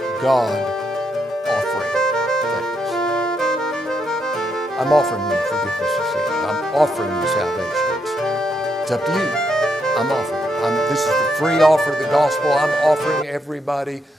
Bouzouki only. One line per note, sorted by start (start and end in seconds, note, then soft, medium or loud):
0.00 0.15 C3 soft
0.00 0.16 F3 soft
0.00 0.16 A3 medium
0.00 0.16 F4 medium
0.16 0.31 C3 medium
0.16 0.32 F3 medium
0.16 0.32 A3 medium
0.16 0.30 F4 medium
0.32 0.47 F3 soft
0.32 0.47 A3 soft
0.32 0.47 F4 soft
0.47 0.65 A#2 medium
0.47 0.65 D3 medium
0.47 0.65 D4 medium
0.47 0.63 G4 medium
0.64 0.79 D3 soft
0.64 0.79 D4 soft
0.64 0.80 G4 soft
0.78 0.94 A#2 medium
0.78 0.94 D3 medium
0.78 0.94 D4 medium
0.78 0.93 G4 medium
0.94 1.11 A#2 medium
0.94 1.13 D3 medium
0.94 1.13 D4 medium
0.94 1.13 G4 medium
1.13 1.28 A#2 medium
1.13 1.29 D3 medium
1.13 1.29 D4 medium
1.13 1.28 G4 medium
1.29 1.44 D3 soft
1.29 1.44 D4 soft
1.29 1.44 G4 soft
1.44 1.62 A#2 medium
1.44 1.62 D3 medium
1.44 1.62 D4 medium
1.44 1.61 G4 medium
1.62 1.78 D3 soft
1.62 1.78 D4 soft
1.62 1.77 G4 soft
1.77 1.92 A#2 medium
1.77 1.93 D3 soft
1.77 1.92 D4 medium
1.77 1.92 G4 medium
1.93 2.09 A#2 soft
1.93 2.10 D3 medium
1.93 2.11 D4 medium
1.93 2.10 G4 medium
2.10 2.25 A#2 medium
2.10 2.26 D3 medium
2.10 2.25 D4 medium
2.10 2.24 G4 medium
2.25 2.40 D3 soft
2.25 2.41 D4 soft
2.25 2.40 G4 soft
2.41 2.59 A#2 medium
2.41 2.59 D3 medium
2.41 2.58 A#3 medium
2.41 2.56 F4 medium
2.57 2.73 D3 soft
2.57 2.73 A#3 soft
2.57 2.73 F4 soft
2.73 2.88 A#2 medium
2.73 2.87 D3 medium
2.73 2.86 A#3 medium
2.73 2.86 F4 medium
2.88 3.05 A#2 soft
2.88 3.06 D3 medium
2.88 3.06 A#3 medium
2.88 3.06 F4 medium
3.06 3.21 A#2 medium
3.06 3.22 D3 medium
3.06 3.23 A#3 medium
3.06 3.21 F4 medium
3.23 3.38 D3 soft
3.23 3.38 A#3 soft
3.23 3.37 F4 soft
3.37 3.55 G2 medium
3.37 3.56 D#3 medium
3.37 3.56 C4 medium
3.37 3.55 D#4 medium
3.56 3.70 D#3 soft
3.56 3.71 C4 soft
3.56 3.71 D#4 soft
3.70 3.85 G2 medium
3.70 3.85 D#3 medium
3.70 3.85 C4 medium
3.70 3.84 D#4 medium
3.85 4.03 G2 soft
3.85 4.03 D#3 medium
3.85 4.04 C4 medium
3.85 4.03 D#4 medium
4.04 4.18 G2 medium
4.04 4.19 D#3 medium
4.04 4.19 C4 medium
4.04 4.18 D#4 medium
4.20 4.33 D#3 soft
4.20 4.33 C4 soft
4.20 4.34 D#4 soft
4.33 4.51 A2 medium
4.33 4.52 F3 medium
4.33 4.51 C4 medium
4.33 4.50 F4 loud
4.51 4.67 F3 soft
4.51 4.67 C4 soft
4.51 4.66 F4 medium
4.68 4.82 A2 soft
4.68 4.81 F3 medium
4.68 4.80 C4 soft
4.68 4.80 F4 soft
4.81 4.97 A2 soft
4.81 4.98 F3 medium
4.81 4.98 C4 medium
4.81 4.99 F4 medium
4.98 5.14 A2 medium
4.98 5.14 F3 medium
4.98 5.14 C4 medium
4.98 5.13 F4 medium
5.14 5.30 F3 soft
5.14 5.30 C4 soft
5.14 5.29 F4 soft
5.30 5.48 G2 medium
5.30 5.48 D3 medium
5.30 5.48 A#3 medium
5.30 5.46 D4 medium
5.47 5.64 D3 soft
5.47 5.63 A#3 soft
5.47 5.63 D4 medium
5.63 5.78 G2 soft
5.63 5.79 D3 medium
5.63 5.78 A#3 medium
5.63 5.77 D4 medium
5.79 5.95 G2 soft
5.79 5.96 D3 medium
5.79 5.96 A#3 medium
5.79 5.96 D4 medium
5.96 6.11 G2 soft
5.96 6.11 D3 medium
5.96 6.11 A#3 medium
5.96 6.10 D4 medium
6.11 6.26 D3 soft
6.11 6.26 A#3 soft
6.11 6.26 D4 soft
6.26 6.44 G2 medium
6.26 6.44 D#3 medium
6.26 6.44 A#3 medium
6.26 6.43 D#4 medium
6.44 6.61 D#3 soft
6.44 6.60 A#3 soft
6.44 6.59 D#4 medium
6.61 6.75 G2 soft
6.61 6.76 D#3 medium
6.61 6.75 A#3 medium
6.61 6.75 D#4 medium
6.76 6.92 G2 soft
6.76 6.93 D#3 medium
6.76 6.93 A#3 medium
6.76 6.93 D#4 medium
6.93 7.08 G2 medium
6.93 7.07 D#3 medium
6.93 7.06 A#3 medium
6.93 7.05 D#4 medium
7.06 7.21 D#3 soft
7.06 7.22 A#3 soft
7.06 7.22 D#4 soft
7.21 7.40 C3 medium
7.21 7.40 F3 medium
7.21 7.39 A3 medium
7.21 7.37 F4 medium
7.39 7.54 F3 soft
7.39 7.55 A3 soft
7.39 7.55 F4 soft
7.55 7.70 C3 medium
7.55 7.70 F3 soft
7.55 7.70 A3 medium
7.55 7.69 F4 medium
7.71 7.85 C3 soft
7.71 7.87 F3 medium
7.71 7.87 A3 medium
7.71 7.88 F4 medium
7.86 8.03 C3 medium
7.86 8.04 F3 medium
7.86 8.02 A3 medium
7.86 8.01 F4 medium
8.02 8.18 F3 soft
8.02 8.18 A3 soft
8.02 8.18 F4 soft
8.17 8.36 A#2 medium
8.17 8.36 D3 medium
8.17 8.36 D4 medium
8.17 8.34 G4 medium
8.35 8.50 D3 soft
8.35 8.51 D4 medium
8.35 8.51 G4 medium
8.50 8.65 A#2 soft
8.50 8.64 D3 medium
8.50 8.63 D4 medium
8.50 8.63 G4 medium
8.64 8.82 A#2 medium
8.64 8.83 D3 medium
8.64 8.83 D4 medium
8.64 8.83 G4 medium
8.83 8.99 A#2 medium
8.83 8.99 D3 medium
8.83 8.98 D4 medium
8.83 8.97 G4 medium
8.98 9.13 D3 soft
8.98 9.15 D4 soft
8.98 9.14 G4 medium
9.13 9.32 A#2 medium
9.13 9.33 D3 medium
9.13 9.32 A3 medium
9.13 9.31 G4 medium
9.32 9.46 D3 soft
9.32 9.47 A3 soft
9.32 9.48 G4 medium
9.47 9.62 A#2 medium
9.47 9.61 D3 medium
9.47 9.61 A3 medium
9.47 9.60 G4 medium
9.62 9.78 A#2 soft
9.62 9.78 D3 medium
9.62 9.79 A3 medium
9.62 9.80 G4 medium
9.79 9.95 A#2 medium
9.79 9.94 D3 medium
9.79 9.93 A3 medium
9.79 9.92 G4 medium
9.93 10.08 D3 soft
9.93 10.09 A3 soft
9.93 10.09 G4 soft
10.08 10.28 A2 medium
10.08 10.28 D3 medium
10.08 10.27 D4 medium
10.08 10.26 F4 medium
10.27 10.41 D3 soft
10.27 10.41 D4 soft
10.27 10.43 F4 medium
10.41 10.58 A2 medium
10.41 10.58 D3 medium
10.41 10.58 D4 medium
10.41 10.57 F4 medium
10.58 10.74 A2 medium
10.58 10.75 D3 medium
10.58 10.76 D4 medium
10.58 10.77 F4 medium
10.75 10.91 A2 medium
10.75 10.92 D3 medium
10.75 10.92 D4 medium
10.75 10.91 F4 medium
10.92 11.05 D3 soft
10.92 11.05 D4 medium
10.92 11.07 F4 soft
11.05 11.24 A#2 medium
11.05 11.25 D3 medium
11.05 11.23 D4 medium
11.05 11.22 G4 medium
11.23 11.38 D3 soft
11.23 11.38 D4 soft
11.23 11.39 G4 soft
11.38 11.54 A#2 medium
11.38 11.54 D3 medium
11.38 11.53 D4 medium
11.38 11.52 G4 medium
11.53 11.71 A#2 medium
11.53 11.72 D3 medium
11.53 11.73 D4 medium
11.53 11.72 G4 medium
11.72 11.88 A#2 medium
11.72 11.87 D3 medium
11.72 11.86 D4 medium
11.72 11.85 G4 medium
11.86 12.02 D3 soft
11.86 12.03 D4 soft
11.86 12.02 G4 medium
12.02 12.21 C3 medium
12.02 12.21 D3 medium
12.02 12.21 A3 medium
12.02 12.19 F4 loud
12.20 12.37 D3 soft
12.20 12.37 A3 medium
12.20 12.36 F4 soft
12.37 12.52 C3 medium
12.37 12.51 D3 medium
12.37 12.51 A3 medium
12.37 12.49 F4 medium
12.50 12.69 C3 soft
12.50 12.70 D3 medium
12.50 12.70 A3 medium
12.50 12.69 F4 medium
12.70 12.85 C3 medium
12.70 12.85 D3 medium
12.70 12.85 A3 medium
12.70 12.83 F4 medium
12.84 12.99 D3 soft
12.84 12.99 A3 soft
12.84 13.00 F4 soft
12.99 13.18 C3 medium
12.99 13.18 F3 medium
12.99 13.17 A3 medium
12.99 13.16 G4 loud
13.17 13.23 F3 soft
13.17 13.23 A3 medium
13.17 13.23 G4 medium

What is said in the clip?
God offering things. I'm offering you forgiveness of sins. I'm offering you salvation. It's, it's up to you. I'm offering it. I'm, this is the free offer of the gospel. I'm offering everybody